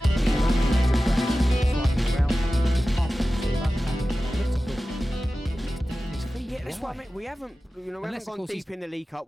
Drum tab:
HH |x-x-x-xxxxxxxxx-|x-x-x-x-x-x-x-xx|x-xxx-xxx-x-xxx-|x-x-x-x-x-x-x-xx|
SD |-oooooo-ooooo---|-o--o--o-o-ooo--|-o--ooo--oooo---|-o--o--o-o-ooo--|
BD |o-------------o-|o--o------o-----|o-------o-----o-|o--o------o-----|

HH |x-xxx-xxx-x-xxx-|
SD |-o--ooo--oooo---|
BD |o-------o-----o-|